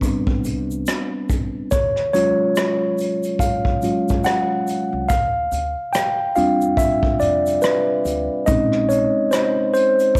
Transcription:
0.00 0.83 G3 medium
0.00 0.83 B3 soft
0.00 0.83 C4 medium
0.00 0.83 D4 medium
0.00 kick medium
0.00 closed hi-hat medium
0.00 shaker medium
0.27 muted upright bass stroke soft
0.27 kick loud
0.44 0.82 C2 medium
0.44 closed hi-hat medium
0.44 shaker soft
0.71 shaker soft
0.86 cross-stick loud
0.86 closed hi-hat medium
0.86 shaker medium
1.29 1.51 A1 medium
1.29 kick medium
1.29 closed hi-hat medium
1.29 shaker soft
1.71 2.30 D#2 medium
1.71 2.12 C#5 loud
1.71 kick loud
1.71 closed hi-hat medium
1.71 shaker medium
1.96 cross-stick soft
2.13 2.73 F#3 medium
2.13 2.73 G#3 medium
2.13 2.73 C#4 medium
2.13 2.73 F4 medium
2.13 3.36 C#5 medium
2.13 closed hi-hat medium
2.13 shaker medium
2.56 cross-stick loud
2.56 closed hi-hat medium
2.56 shaker medium
2.98 closed hi-hat medium
2.98 shaker soft
3.23 closed hi-hat soft
3.23 shaker medium
3.39 4.27 F5 medium
3.39 kick loud
3.39 closed hi-hat loud
3.39 shaker medium
3.65 kick loud
3.82 4.21 F#3 soft
3.82 4.21 G#3 soft
3.82 4.21 C#4 soft
3.82 4.21 F4 soft
3.82 closed hi-hat medium
3.82 shaker soft
4.08 kick medium
4.08 closed hi-hat soft
4.08 shaker medium
4.24 5.12 F#5 loud
4.24 cross-stick loud
4.24 closed hi-hat medium
4.24 shaker medium
4.67 closed hi-hat medium
4.67 shaker soft
4.92 5.10 C2 medium
5.09 5.47 D2 loud
5.09 5.90 F5 loud
5.09 kick loud
5.09 closed hi-hat medium
5.09 shaker medium
5.52 5.73 D2 medium
5.52 closed hi-hat medium
5.52 shaker soft
5.93 6.33 G5 loud
5.93 cross-stick loud
5.93 closed hi-hat medium
5.93 shaker medium
6.36 6.73 E2 medium
6.36 7.59 G3 soft
6.36 7.59 C4 soft
6.36 7.60 D4 medium
6.36 7.59 F4 medium
6.36 6.79 F5 medium
6.36 closed hi-hat medium
6.36 shaker soft
6.61 shaker medium
6.77 7.21 E5 loud
6.77 kick medium
6.77 closed hi-hat loud
6.77 shaker medium
7.03 muted upright bass stroke soft
7.03 kick medium
7.20 7.58 F2 medium
7.20 7.59 D5 loud
7.20 closed hi-hat medium
7.20 shaker soft
7.46 closed hi-hat soft
7.46 shaker medium
7.62 8.26 B4 medium
7.62 cross-stick loud
7.62 closed hi-hat medium
7.62 shaker medium
8.05 8.27 D2 loud
8.05 closed hi-hat medium
8.05 shaker soft
8.46 9.06 A#1 loud
8.46 9.06 G#3 medium
8.46 9.07 C4 medium
8.46 9.07 C#4 medium
8.46 9.07 D#4 medium
8.46 8.86 D#5 loud
8.46 kick loud
8.46 closed hi-hat medium
8.46 shaker medium
8.72 cross-stick soft
8.89 9.28 C#5 medium
8.89 closed hi-hat medium
8.89 shaker medium
9.31 9.71 C5 medium
9.31 cross-stick loud
9.31 closed hi-hat medium
9.31 shaker medium
9.74 10.19 C5 medium
9.74 closed hi-hat medium
9.74 shaker soft
9.99 closed hi-hat medium
9.99 shaker medium
10.15 kick loud

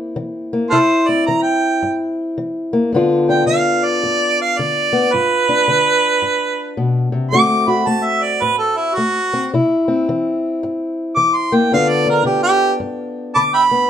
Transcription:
0.00 0.14 G2 medium
0.00 0.52 A#3 medium
0.00 0.70 C4 medium
0.00 0.71 E4 medium
0.16 0.68 E3 medium
0.53 0.71 A#3 medium
0.70 1.23 C3 medium
0.70 2.93 E4 medium
0.70 0.78 F4 medium
0.70 0.78 A4 medium
0.70 1.09 C5 loud
1.08 2.91 C4 medium
1.08 1.26 D5 medium
1.26 1.79 E3 medium
1.26 1.42 A#5 medium
1.43 1.98 G5 medium
1.82 2.34 G2 medium
2.38 2.89 E3 medium
2.73 2.91 A#3 medium
2.93 3.44 G2 medium
2.93 3.46 D3 medium
2.93 4.92 B3 medium
2.93 3.29 D4 medium
2.93 5.12 F4 medium
3.29 5.49 D4 medium
3.29 3.46 G5 medium
3.47 3.98 D3 medium
3.47 3.86 F5 medium
3.85 4.38 D5 loud
4.03 4.54 G2 medium
4.41 4.60 F5 medium
4.58 5.09 D3 medium
4.58 5.14 D5 medium
4.93 5.10 B3 medium
5.13 5.64 G2 medium
5.13 7.31 F4 medium
5.13 6.73 B4 loud
5.49 7.31 D4 medium
5.68 6.19 D3 medium
6.22 6.73 G2 medium
6.77 7.12 B2 medium
7.12 7.32 C3 medium
7.31 7.83 D3 medium
7.31 7.86 A3 medium
7.31 9.32 C4 medium
7.31 7.67 F#4 medium
7.31 7.70 D6 loud
7.68 9.50 F#4 medium
7.68 7.89 B5 medium
7.87 8.38 A3 medium
7.87 8.06 A5 medium
8.04 8.24 E5 medium
8.23 8.43 D5 medium
8.42 8.93 A2 medium
8.42 8.58 B4 medium
8.58 8.79 A4 medium
8.77 8.96 E4 medium
8.94 9.48 A3 medium
8.94 9.49 F#4 medium
9.34 9.50 C4 medium
9.54 10.04 C3 medium
9.54 11.72 E4 medium
9.88 11.70 C4 medium
10.09 10.59 E3 medium
10.63 11.13 G2 medium
11.16 11.67 E3 medium
11.16 11.37 D6 loud
11.35 11.56 C6 medium
11.52 11.70 A#3 medium
11.52 11.71 G5 medium
11.72 12.22 G2 medium
11.72 12.24 D3 medium
11.72 13.70 B3 medium
11.72 12.06 D4 medium
11.72 13.90 F4 medium
11.72 11.90 F5 medium
11.89 12.07 D5 medium
12.07 13.90 D4 medium
12.07 12.26 A#4 medium
12.25 12.76 D3 medium
12.25 12.43 G4 medium
12.43 12.73 G4 loud
12.80 13.31 G2 medium
13.35 13.87 D3 medium
13.35 13.42 A5 medium
13.35 13.41 B5 medium
13.35 13.53 D6 loud
13.54 13.62 E5 medium
13.54 13.62 G5 medium
13.54 13.90 B5 loud
13.71 13.89 B3 medium

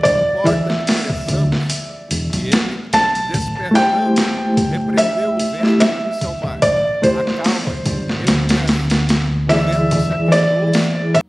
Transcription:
0.03 0.25 E1 loud
0.03 0.46 D5 medium
0.03 kick loud
0.03 closed hi-hat medium
0.44 0.70 E3 medium
0.44 0.71 E4 medium
0.44 0.72 G#4 medium
0.44 2.06 E5 medium
0.44 kick medium
0.44 closed hi-hat medium
0.48 0.73 D5 medium
0.70 snare medium
0.87 snare loud
0.87 open hi-hat medium
1.10 kick medium
1.28 1.48 D2 medium
1.28 kick loud
1.28 closed hi-hat medium
1.52 snare soft
1.70 closed hi-hat medium
2.11 2.30 E1 medium
2.11 closed hi-hat medium
2.33 2.49 B1 loud
2.33 closed hi-hat soft
2.52 snare loud
2.52 closed hi-hat medium
2.93 3.29 B1 medium
2.93 3.78 A5 loud
2.93 snare medium
2.93 closed hi-hat medium
3.15 closed hi-hat soft
3.34 3.53 A1 medium
3.34 kick loud
3.34 closed hi-hat medium
3.71 5.54 A3 medium
3.71 5.55 E4 medium
3.75 5.57 G4 medium
3.75 5.58 C5 medium
3.75 5.02 G5 loud
3.75 snare medium
3.75 closed hi-hat medium
4.16 snare loud
4.16 closed hi-hat medium
4.57 4.77 G1 medium
4.57 kick medium
4.57 closed hi-hat medium
4.97 5.76 E5 loud
4.97 closed hi-hat medium
5.39 closed hi-hat medium
5.60 5.83 A3 medium
5.60 5.84 E4 medium
5.60 5.85 G4 medium
5.60 5.85 E5 medium
5.60 snare soft
5.80 6.58 E5 loud
5.80 snare loud
5.80 closed hi-hat medium
6.21 kick loud
6.21 closed hi-hat medium
6.44 kick medium
6.62 6.82 A1 medium
6.62 7.05 D5 medium
6.62 kick loud
6.62 closed hi-hat medium
7.02 7.28 A3 medium
7.02 7.29 E4 medium
7.02 7.30 G4 medium
7.02 8.64 C5 medium
7.02 kick loud
7.02 closed hi-hat medium
7.06 7.30 C5 loud
7.27 snare medium
7.44 snare loud
7.44 open hi-hat medium
7.67 kick medium
7.86 8.27 G1 medium
7.86 kick medium
7.86 closed hi-hat medium
8.09 snare soft
8.27 9.88 D2 medium
8.27 snare loud
8.27 closed hi-hat medium
8.49 snare loud
8.49 closed hi-hat medium
8.68 snare loud
8.68 closed hi-hat medium
8.90 snare loud
8.90 closed hi-hat medium
9.09 snare loud
9.09 closed hi-hat medium
9.48 10.27 E3 medium
9.48 10.28 E4 medium
9.48 10.28 G#4 medium
9.48 10.29 D5 loud
9.48 10.28 E5 loud
9.48 snare medium
9.48 closed hi-hat medium
9.72 closed hi-hat soft
9.91 10.11 E1 medium
9.91 kick loud
9.91 closed hi-hat medium
10.28 11.21 E3 medium
10.28 11.21 E4 medium
10.28 11.10 D5 loud
10.32 11.21 G#4 medium
10.32 snare medium
10.32 closed hi-hat medium
10.37 11.21 D5 loud
10.73 snare loud
10.73 closed hi-hat medium
11.14 11.21 D2 medium
11.14 11.21 E5 loud
11.14 kick medium
11.14 closed hi-hat medium

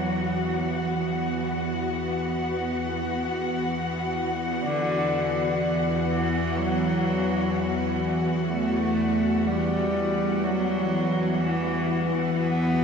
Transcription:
0.00 12.83 E2 medium
0.00 12.83 E3 medium
0.00 0.54 F#3 medium
0.00 12.83 B3 medium
0.00 12.83 F#4 medium
0.00 12.83 F#5 medium
4.63 5.56 D3 loud
6.09 6.58 E3 medium
6.57 8.02 F#3 medium
8.50 9.49 A3 medium
9.47 10.46 G3 medium
10.44 11.42 F#3 medium
11.40 12.13 E3 medium
12.38 12.83 B3 medium

